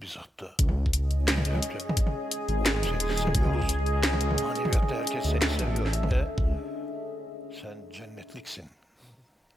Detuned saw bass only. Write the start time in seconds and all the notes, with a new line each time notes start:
0.59 C#2
1.45 C#2
2.49 G#1
2.66 G#1
2.83 D#1
3.35 C#2
4.21 C#2
5.24 D2
5.42 D2
5.59 A1
6.11 C#2
6.38 C#2